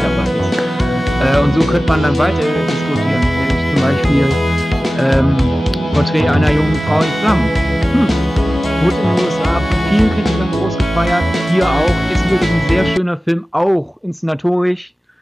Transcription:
Already playing: ambient pad E3 B4 F#5 B5, tine electric piano C#4 D#4
0.00 analog synth bass B1, distorted electric guitar B2 F#3 B3, tine electric piano E3 F#3 B3 E4, tenor saxophone C#4
0.26 tenor saxophone B3, closed hi-hat
0.38 analog synth bass F#2, tine electric piano E3 F#3 B3 E4
0.52 distorted electric guitar B2 F#3 B3, snare, closed hi-hat, tambourine
0.80 analog synth bass B1, tine electric piano E3 F#3 B3 E4, tenor saxophone F#4, kick, closed hi-hat
1.06 analog synth bass B1, distorted electric guitar B2 F#3 B3, kick, closed hi-hat
1.19 tine electric piano E3 F#3 B3 C#4
1.34 analog synth bass C#2, kick, closed hi-hat
1.60 analog synth bass B1, analog polysynth B3 F#4, snare, closed hi-hat, tambourine
1.87 analog synth bass E2, tine electric piano E3 G#3 B3 E4, analog polysynth E3 B3 G#4, distorted electric guitar E3 B3 E4, ambient pad G#5, kick, crash
2.15 tenor saxophone B3, closed hi-hat
2.42 tenor saxophone D#4, closed hi-hat
2.55 analog synth bass E2, tine electric piano E3 G#3 B3 G#4
2.68 distorted electric guitar E3 B3 E4, snare, closed hi-hat, tambourine
2.95 analog synth bass G#2, tine electric piano E3 G#3 B3 E4, tenor saxophone E4, closed hi-hat
3.22 analog synth bass E2, distorted electric guitar E3 B3 E4, kick, closed hi-hat
3.36 tine electric piano E3 G#3 B3 E4
3.50 analog synth bass E2, kick, closed hi-hat
3.76 analog synth bass F#2, analog polysynth E3 B3 G#4, tenor saxophone F#4, snare, closed hi-hat, tambourine
4.03 analog synth bass D#2, tine electric piano E3 G#3 B3 E4, analog polysynth E3 B3 G#4, distorted electric guitar B3 E4, tenor saxophone G#4, kick, closed hi-hat
4.30 analog synth bass E2, distorted electric guitar E3 B3, tine electric piano E3 G#3 B3 E4, closed hi-hat
4.34 distorted electric guitar E4
4.58 closed hi-hat
4.71 analog synth bass B2, tine electric piano E3 G#3 B3 E4, kick
4.85 snare, closed hi-hat, tambourine
4.99 closed hi-hat
5.11 analog synth bass E2, tine electric piano E3 G#3 B3 E4, kick, closed hi-hat
5.38 analog synth bass E2, distorted electric guitar E3 B3 E4, kick, closed hi-hat
5.51 tine electric piano E3 G#3 B3 D#4
5.66 analog synth bass F#2, kick, closed hi-hat
5.92 analog synth bass E2, analog polysynth E3 B3 G#4, tine electric piano G#5, snare
6.19 analog synth bass E2, tine electric piano E3 G#3 B3 E4 E5, analog polysynth E3 B3 G#4, distorted electric guitar B3 E4, mid tom
6.33 analog synth bass F#2, floor tom
6.46 analog synth bass C#2, distorted electric guitar C#3 G#3, tine electric piano E3 G#3 C#4 E4, tenor saxophone E4, ambient pad C#5 C#6, kick, closed hi-hat
6.50 distorted electric guitar C#4
6.74 tenor saxophone E4, closed hi-hat
6.87 analog synth bass G#2, tine electric piano E3 G#3 C#4 E4
7.01 tenor saxophone F#4, snare, closed hi-hat, tambourine
7.28 analog synth bass C#2, tine electric piano E3 G#3 C#4 E4, tenor saxophone E4, closed hi-hat
7.54 analog synth bass C#2, distorted electric guitar C#3 G#3 C#4, tenor saxophone E4, kick, closed hi-hat
7.68 tine electric piano E3 G#3 C#4 E4
7.83 analog synth bass E2, tenor saxophone C#4, kick, closed hi-hat
8.09 analog synth bass C#2, analog polysynth E3 C#4 G#4, tenor saxophone B3, snare, closed hi-hat, tambourine
8.35 analog synth bass C2, tine electric piano E3 G#3 C#4 E4, analog polysynth E3 C#4 G#4, distorted electric guitar G#3 C#4, tenor saxophone B3, kick, closed hi-hat
8.63 analog synth bass C#2, distorted electric guitar C#3 G#3 C#4, tine electric piano E3 G#3 C#4 E4, tenor saxophone C#4, closed hi-hat
8.90 tenor saxophone B3, closed hi-hat
9.03 analog synth bass G#2, tine electric piano E3 G#3 C#4 E4
9.17 distorted electric guitar C#3 G#3 C#4, snare, closed hi-hat, tambourine
9.31 closed hi-hat
9.44 analog synth bass C#2, tine electric piano E3 G#3 C#4 E4, tenor saxophone F#4, kick, closed hi-hat
9.70 analog synth bass C#2, distorted electric guitar C#3 G#3, kick, closed hi-hat
9.75 distorted electric guitar C#4
9.84 tine electric piano E3 G#3 C#4 E4
9.99 analog synth bass E2, kick, closed hi-hat
10.25 analog synth bass C#2, analog polysynth E3 C#4 G#4, snare, closed hi-hat, tambourine
10.52 analog synth bass G#1, tine electric piano E3 G#3 C#4 E4, analog polysynth E3 C#4 G#4, closed hi-hat
10.79 analog synth bass A1, distorted electric guitar A2 E3 A3, tine electric piano E3 A3 C#4 E4, ambient pad E3 A5, tenor saxophone C#4, kick, closed hi-hat
11.07 tenor saxophone E4, closed hi-hat
11.20 analog synth bass E2, tine electric piano E3 A3 C#4 E4
11.33 distorted electric guitar A2 E3 A3, snare, closed hi-hat, tambourine
11.47 closed hi-hat
11.61 analog synth bass A1, tine electric piano E3 A3 C#4 E4, tenor saxophone F#4, closed hi-hat
11.87 analog synth bass A1, distorted electric guitar A2 E3 A3, kick, closed hi-hat
12.01 tine electric piano E3 A3 C#4 D#4
12.15 analog synth bass B1, kick, closed hi-hat
12.29 closed hi-hat
12.42 analog synth bass A1, analog polysynth E3 C#4 A4, tenor saxophone E4, snare, closed hi-hat, tambourine
12.68 analog synth bass D#1, tine electric piano E3 A3 C#4 E4, analog polysynth E3 C#4 A4, distorted electric guitar E3 A3, tenor saxophone E4, kick, closed hi-hat

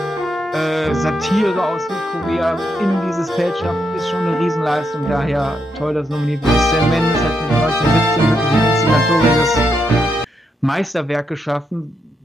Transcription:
Already playing: harpsichord A#3 D4 F4, trumpet G4
0.19 viola section F4, trumpet F4, violin section F5 A#5
0.52 harpsichord A#3 D4 F4
0.87 harpsichord D#2, cello section D#2, trumpet G4
1.22 harpsichord C4 D#4, trumpet A4
1.39 trumpet A#4
1.55 viola section C4, trumpet A4, violin section D#5 G5
1.89 harpsichord C4 D#4, trumpet G4
2.23 cello section E2, harpsichord E2, trumpet E4
2.57 harpsichord A#3 C#4, trumpet G4
2.76 trumpet F4
2.92 viola section C#4, trumpet E4, violin section G5 A#5
3.27 harpsichord A#3 C#4, trumpet F4
3.46 trumpet G4
3.62 cello section F2, harpsichord F2, trumpet A4
3.98 harpsichord C4
4.33 viola section C4, violin section F5 C6
4.69 harpsichord C4
5.03 harpsichord C2, cello section C2
5.40 harpsichord C4
5.75 viola section C4, violin section F5 C6
6.11 harpsichord C4
6.42 double bass section A#1, cello section A#2, harpsichord A#2 A#3 D4, viola section D4, trumpet G4, violin section D#5 G5
6.79 double bass section A#1, harpsichord A#2, cello section A#2, viola section D4, trumpet F4, violin section D5 F5
6.98 trumpet A4, violin section F5 A5
7.15 double bass section A#1, harpsichord A#2, cello section A#2, viola section D4, trumpet G4, violin section D#5 G5
7.49 double bass section A#1, harpsichord A#2, cello section A#2, viola section D4, trumpet F4, violin section D5 F5
7.67 trumpet G4, violin section D#5 G5
7.80 harpsichord A2 C4 D#4, cello section A2, viola section D#4, trumpet A4
7.84 double bass section A1, violin section F5 A5
8.18 double bass section A1, harpsichord A2, cello section A2, viola section D#4, trumpet F4, violin section D5 F5
8.36 trumpet G4, violin section D#5 G5
8.53 double bass section A1, harpsichord A2, cello section A2, viola section D#4, trumpet A4, violin section F5 A5
8.86 double bass section A1, harpsichord A2, cello section A2, viola section D#4, trumpet C5, violin section A5 C6
9.18 double bass section A#1, harpsichord A#2 A#3 D4, viola section D4, trumpet A#4, violin section F5
9.22 cello section A#2, violin section A#5
9.55 double bass section A#1, cello section A#2, harpsichord A#2, viola section D4, trumpet A4, violin section F5 A5
9.72 trumpet F4, violin section D5 F5
9.89 double bass section A#1, cello section A#2, harpsichord A#2, viola section D4, trumpet G4, violin section D#5 G5

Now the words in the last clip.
äh, Satire aus Südkorea in dieses Feld schafft, ist schon eine Riesenleistung. Daher toll, dass nominiert wurde. Sam Mendes hat mit 1917 wirklich ein inszenatorisches Meisterwerk geschaffen.